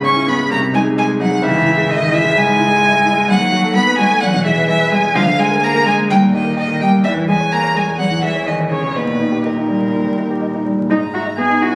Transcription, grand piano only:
0.00 0.47 C#2 medium
0.00 0.52 G#2 soft
0.00 0.27 C#4 soft
0.00 0.10 G#4 soft
0.00 0.22 C#5 soft
0.15 0.34 E4 soft
0.27 0.45 C#4 soft
0.38 0.50 G#3 soft
0.50 1.41 C2 medium
0.61 0.80 C3 soft
0.73 0.92 D#4 medium
0.84 1.03 G#4 medium
0.96 1.15 D#5 medium
1.08 1.27 G#4 medium
1.20 1.39 D#4 medium
1.31 1.43 G#3 soft
1.42 2.33 C#2 medium
1.54 1.73 G#2 medium
1.65 1.85 E4 medium
1.77 1.96 G#4 medium
1.89 2.08 E5 medium
2.01 2.20 G#4 medium
2.12 2.31 E4 medium
2.24 2.43 G#3 medium
2.36 3.26 C#2 medium
2.47 2.66 G#2 soft
2.59 2.78 E4 medium
2.71 2.89 G#4 medium
2.82 3.01 E5 medium
2.94 3.13 G#4 medium
3.05 3.24 E4 medium
3.18 3.29 G#3 medium
3.29 4.19 D#2 medium
3.40 3.59 D#3 medium
3.52 3.71 F#4 medium
3.64 3.83 A4 medium
3.75 3.94 F#5 medium
3.87 4.06 B4 medium
3.98 4.17 F#4 medium
4.10 4.22 A3 medium
4.22 5.12 E2 medium
4.34 4.52 B2 medium
4.45 4.64 G#4 medium
4.57 4.76 B4 medium
4.68 4.87 G#5 medium
4.80 4.99 B4 medium
4.92 5.11 G#4 medium
5.03 5.15 G#3 medium
5.15 6.07 D2 medium
5.26 5.45 D3 medium
5.39 5.58 G#4 medium
5.51 5.69 A#4 medium
5.63 5.81 G#5 medium
5.75 5.93 A#4 medium
5.87 6.05 G#4 medium
5.98 6.10 A#3 soft
6.10 7.02 D#2 medium
6.22 6.41 A#2 medium
6.33 6.52 G4 medium
6.45 6.64 A#4 medium
6.57 6.76 G5 medium
6.68 6.88 A#4 medium
6.81 7.00 G4 medium
6.92 7.04 A#3 medium
7.05 7.96 E2 medium
7.16 7.35 E3 soft
7.28 7.47 G#4 medium
7.40 7.59 C#5 medium
7.52 7.71 G#5 medium
7.64 7.82 C#5 soft
7.75 7.94 G#4 soft
7.87 8.06 G#3 soft
7.99 8.92 E2 medium
8.10 8.29 E3 soft
8.23 8.42 G#4 soft
8.35 8.54 C#5 soft
8.48 8.66 G#5 soft
8.60 8.78 C#5 soft
8.72 8.91 G#4 soft
8.84 8.96 G#3 soft
8.95 9.91 D#2 soft
9.07 9.27 A#2 soft
9.19 9.39 D#4 soft
9.32 9.52 G4 soft
9.43 9.64 D#5 soft
9.56 9.76 D#4 soft
9.69 9.88 G3 soft
9.81 10.01 A#2 soft
9.93 10.87 D#2 soft
10.06 10.25 G3 soft
10.18 10.37 D#4 soft
10.30 10.49 G4 soft
10.41 10.61 D#5 soft
10.54 10.74 D#4 soft
10.66 10.85 G3 soft
10.78 10.90 A#2 soft
10.89 11.75 G#2 medium
11.01 11.21 D#5 soft
11.13 11.26 E5 soft
11.26 11.45 D#5 soft
11.38 11.57 B3 soft
11.49 11.69 D#4 soft
11.61 11.73 E4 soft

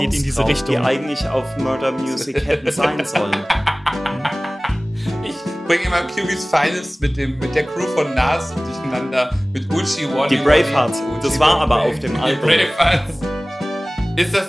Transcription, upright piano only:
0.45 0.65 G3 medium
0.45 0.65 B3 medium
0.45 0.65 D4 medium
0.45 0.65 E4 medium
0.83 1.02 G3 medium
0.83 1.02 B3 soft
0.83 1.02 D4 medium
0.83 1.03 E4 medium
1.60 1.80 E3 medium
1.60 1.80 A3 medium
1.60 1.80 C#4 soft
1.60 1.80 E4 medium
1.99 2.19 E3 medium
1.99 2.19 A3 soft
1.99 2.20 C#4 soft
1.99 2.19 E4 medium
2.78 2.98 F#3 medium
2.78 2.98 A3 medium
2.78 2.98 D4 medium
2.78 2.98 F#4 medium
3.16 3.36 F#3 medium
3.16 3.36 A3 soft
3.16 3.36 D4 medium
3.16 3.37 F#4 medium
3.93 4.12 G3 medium
3.93 4.12 B3 medium
3.93 4.13 D4 medium
3.93 4.12 G4 medium
4.32 4.51 G3 medium
4.32 4.51 B3 soft
4.32 4.51 D4 soft
4.32 4.51 G4 medium
5.06 5.27 F#3 medium
5.06 5.26 A3 medium
5.06 5.27 C#4 medium
5.06 5.27 E4 medium
5.45 5.65 F#3 medium
5.45 5.65 A3 medium
5.45 5.65 C#4 medium
5.45 5.65 E4 medium
6.23 6.43 F#3 medium
6.23 6.43 A3 medium
6.23 6.43 D4 soft
6.23 6.43 F#4 medium
6.63 6.83 F#3 medium
6.63 6.83 A3 medium
6.63 6.83 D4 medium
6.63 6.83 F#4 medium
7.41 7.61 F#3 medium
7.41 7.61 B3 soft
7.41 7.61 D4 medium
7.41 7.61 F#4 medium
7.81 8.00 F#3 medium
7.81 8.00 B3 medium
7.81 8.00 D4 medium
7.81 8.00 F#4 medium
8.55 8.75 G3 medium
8.55 8.75 B3 medium
8.55 8.75 E4 soft
8.55 8.75 G4 medium
8.94 9.13 G3 medium
8.94 9.13 B3 medium
8.94 9.14 E4 soft
8.94 9.14 G4 medium
9.70 9.90 G3 medium
9.70 9.90 B3 medium
9.70 9.90 D4 soft
9.70 9.90 G4 medium
10.08 10.28 G3 medium
10.08 10.29 B3 medium
10.08 10.29 D4 medium
10.08 10.29 G4 medium
10.87 11.08 E3 medium
10.87 11.08 A3 medium
10.87 11.08 C#4 medium
10.87 11.08 E4 medium
11.27 11.48 E3 medium
11.27 11.48 A3 soft
11.27 11.48 C#4 medium
11.27 11.48 E4 medium
12.07 12.27 F#3 medium
12.07 12.27 A3 soft
12.07 12.27 D4 medium
12.07 12.27 E4 medium
12.45 12.65 F#3 soft
12.45 12.65 A3 soft
12.45 12.65 D4 soft
12.45 12.65 E4 medium
13.21 13.41 G3 medium
13.21 13.41 B3 medium
13.21 13.41 D4 medium
13.21 13.41 G4 medium
13.60 13.79 G3 medium
13.60 13.80 B3 medium
13.60 13.80 D4 medium
13.60 13.80 G4 medium

